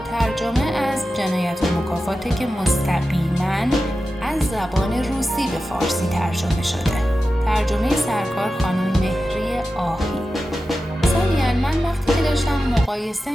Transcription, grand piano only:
Already playing: G2 A#3 D#4 G4 A4 A#4 C#5 G5
0.55 G#2 G#3 D#4 F#4 B4
0.65 C5
1.60 G#3 D#4 F#4 G4
1.70 G#4
1.97 G#5
2.14 F#5
2.31 F5
2.64 C#3 G#3 C#4 F4 C5
3.69 G#3 C#4 F4 C5
4.75 A#2 G#3 C4 F4 A#4
4.83 D4
5.79 G#3 D4 F4 B4
5.89 C5
6.84 A#2 A#3 D#4 F#4 C#5
7.88 A#3 D#4 F4 C#5
7.97 F#4
8.94 G#2 G#3 D#4 F#4 C5
9.98 G#3 D#4 F#4 G#4
11.02 A#3 F4 F#4 C#5
12.06 A#3 F4 F#4 A#4

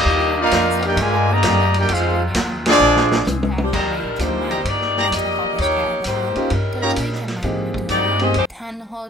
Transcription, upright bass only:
0.05 D#2
0.52 F2
0.96 G2
1.44 F#2
1.90 F2
2.35 D#2
2.80 A#1
3.26 C2
3.73 D#2
3.88 D2
4.03 A#1
4.19 D2
4.65 G2
5.11 F2
5.44 muted upright bass stroke
5.59 D#2
5.90 muted upright bass stroke
6.05 G#2
6.36 muted upright bass stroke
6.51 G2
6.97 A#2
7.43 G#2
7.89 G2
8.36 F2

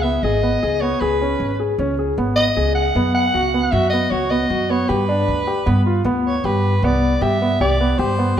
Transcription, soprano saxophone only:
0.02 E5
0.23 D#5
0.81 C#5
1.00 B4
2.36 D#5
2.75 F#5
3.15 F#5
3.71 E5
3.90 D#5
4.10 C#5
4.30 D#5
4.70 C#5
4.89 B4
6.26 C#5
6.45 B4
6.84 D5
7.22 E5
7.61 D5
7.98 C5

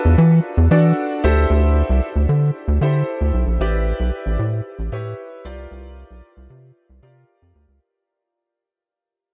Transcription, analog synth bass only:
0.05 E2
0.18 E3
0.57 E2
0.71 E3
1.24 D2
1.50 D2
1.90 C2
2.16 D2
2.29 D3
2.68 D2
2.81 D3
3.21 D2
3.34 B1
3.47 A#1
3.60 A1
4.00 B1
4.26 A1
4.39 A2
4.79 A1
4.92 A2
5.45 C2
5.71 C2
6.11 B1
6.37 C2
6.50 C3
6.90 C2
7.03 C3
7.42 F2
7.55 D2
7.68 C#2

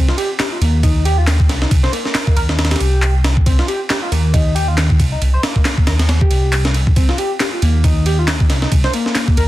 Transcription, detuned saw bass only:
Already playing: C2
0.61 D#2
1.49 C2
1.71 C2
2.37 D#2
2.81 C2
3.46 C2
4.12 D#2
5.00 C2
5.22 C2
5.87 D#2
6.31 C2
6.96 C2
7.62 D#2
8.50 C2
8.72 C2
9.37 D#2

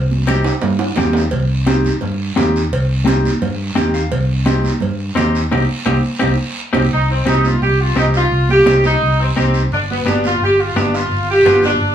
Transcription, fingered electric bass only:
Already playing: C2
0.63 G2
0.97 D#2
1.33 C2
2.03 G2
2.38 D#2
2.72 C2
3.42 G2
3.77 D#2
4.12 C2
4.83 G2
5.17 D#2
5.52 C2
5.86 C2
6.22 C2
6.75 C2
6.92 C2
7.27 C2
7.62 C2
7.96 C2
8.31 C2
8.66 C2
9.01 C2
9.37 C2
9.71 G1
10.06 G1
10.41 G1
10.76 G1
11.11 G1
11.46 G1
11.81 G1

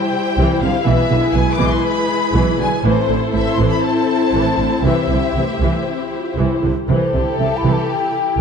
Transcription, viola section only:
Already playing: E4
0.38 E3
0.63 D3
0.86 E3
1.11 D3
1.34 E3
1.60 E3
2.34 E3
2.59 D3
2.84 E3 E4
3.08 D3
3.33 E3
3.57 E3
4.33 E3
4.59 D3
4.85 E3
5.11 D3
5.36 E3
5.62 E3
6.38 E3
6.62 D3
6.88 E3 E4
7.14 D3
7.40 E3
7.65 E3

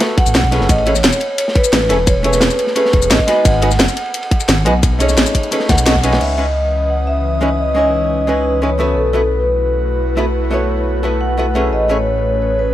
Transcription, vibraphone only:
0.18 F#5
0.69 D#5
0.86 C#5
1.38 C#5
1.55 B4
2.07 C#5
2.24 B4
2.76 B4
3.10 D#5
3.45 F#5
5.69 F#5
6.21 E5
6.38 D#5
6.90 F#5
7.07 E5
7.59 D#5
7.76 D#5
8.28 B4
8.62 C#5
8.97 A4
9.31 B4
11.21 F#5
11.73 D#5
11.90 C#5
12.42 C#5
12.59 B4

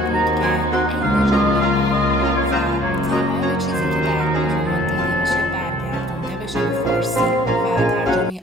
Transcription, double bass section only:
0.12 D#2
1.01 C#2
1.91 C#2
2.80 F#1
3.72 D#2
4.66 F1
5.61 C2
6.55 A#1
6.85 A#1
7.16 A#1
7.46 A#1
7.76 A#1
8.06 A#1

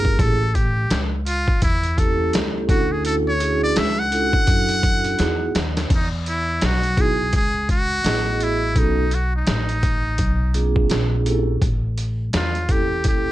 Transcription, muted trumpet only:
Already playing: A#4
0.20 A4
0.55 G4
1.27 F4
1.63 E4
1.99 A4
2.70 F#4
2.92 G#4
3.06 A4
3.28 C#5
3.63 D5
3.78 E5
3.99 F#5
5.94 D#4
6.29 E4
6.65 F#4
7.01 G#4
7.36 G#4
7.71 F#4
8.43 E4
8.78 D#4
9.15 F#4
9.36 D#4
12.36 F4
12.71 G4
13.08 G4

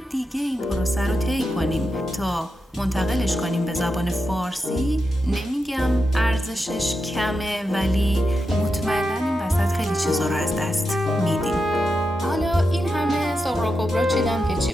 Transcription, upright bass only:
0.71 C2
1.73 C2
2.73 C2
3.74 C2
4.75 C2
5.78 C2
6.79 C2
7.81 C2
8.48 F2
9.50 F2
10.51 G#2
11.39 muted upright bass stroke
11.52 F2
12.40 D#2
12.53 F2
13.54 F2
14.43 E2
14.57 C2

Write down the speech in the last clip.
دیگه این پروسه رو طی کنیم تا منتقلش کنیم به زبان فارسی. نمیگم ارزشش کمه ولی مطمئنا این وسط خیلی چیزا رو از دست میدیم. حالا این همه سغرا کبرا چیدم که چی